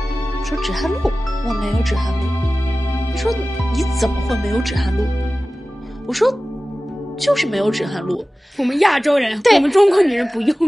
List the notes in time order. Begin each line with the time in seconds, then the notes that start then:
Already playing: D1 C#4 F#4 A4 C#5 E5 A5 C#6
0.10 D4
0.34 C#4
0.57 F#4 D6
0.80 D2 C#4
1.03 D1 D4
1.26 C#5 E6
1.49 D4 D6
1.73 C2 B3 G4 G5
1.96 C4 C6
2.20 E2 B3
2.43 C2 E4
2.66 B3
2.90 C4
3.13 B4
3.36 C4
3.59 C2 B3 B5
3.82 C4
4.05 B3
4.29 E4 G6
4.52 B3
4.76 C2 C4
4.99 B4
5.23 C4
5.45 D3 A3 C#4 F#4 A4
5.69 D6
7.31 C#6
8.02 D6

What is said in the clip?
我说：“止汗露我没有止汗露。”他说：“你怎么会没有止汗露？”我说：“就是没有止汗露。”我们亚洲人，我们中国女人不用。